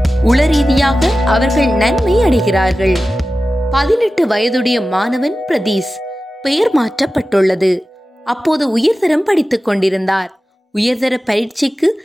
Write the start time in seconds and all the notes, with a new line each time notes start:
Already playing: B4
0.05 B1 B3 C#5 E5 A5, kick, closed hi-hat
0.29 closed hi-hat
0.41 closed hi-hat
0.53 closed hi-hat
0.77 B1, kick, closed hi-hat
1.01 snare, closed hi-hat
1.50 closed hi-hat
1.98 B1 D#5, kick
2.35 B2
2.53 B1
2.71 B1, kick
2.95 snare
3.07 B2
3.20 B1, kick
3.92 D#5 F#5
7.79 B3 B4 C#5 E5 A5
9.73 F#5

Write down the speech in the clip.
உள ரீதியாக அவர்கள் நன்மை அடைகிறார்கள். பதினெட்டு வயதுடைய மாணவன் பிரதீஷ் பெயர் மாற்றப்பட்டுள்ளது. அப்போது உயர்தரம் படித்துக் கொண்டிருந்தார். உயர்தர பயிற்சிக்கு